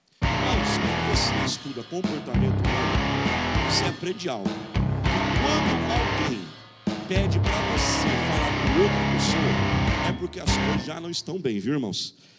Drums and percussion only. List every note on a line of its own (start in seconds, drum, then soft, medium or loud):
0.23 kick loud
0.23 crash medium
0.53 kick loud
0.84 snare loud
0.84 crash medium
1.14 kick loud
1.44 crash medium
2.04 snare loud
2.04 crash medium
2.34 kick medium
2.64 kick loud
2.64 crash medium
2.95 kick loud
3.25 snare loud
3.25 crash medium
3.55 kick loud
3.85 crash medium
4.45 snare loud
4.45 crash medium
4.76 kick medium
5.06 kick loud
5.06 crash medium
5.36 kick loud
5.66 snare loud
5.66 crash medium
5.96 kick loud
6.27 crash medium
6.87 snare loud
6.87 crash medium
7.16 kick medium
7.46 kick loud
7.46 crash medium
7.77 kick loud
8.06 snare loud
8.06 crash medium
8.37 kick loud
8.67 kick loud
8.67 crash medium
9.29 snare medium
9.43 high tom medium
9.58 mid tom loud
9.72 floor tom medium
9.87 kick loud
9.87 snare loud
10.48 kick loud
10.48 crash medium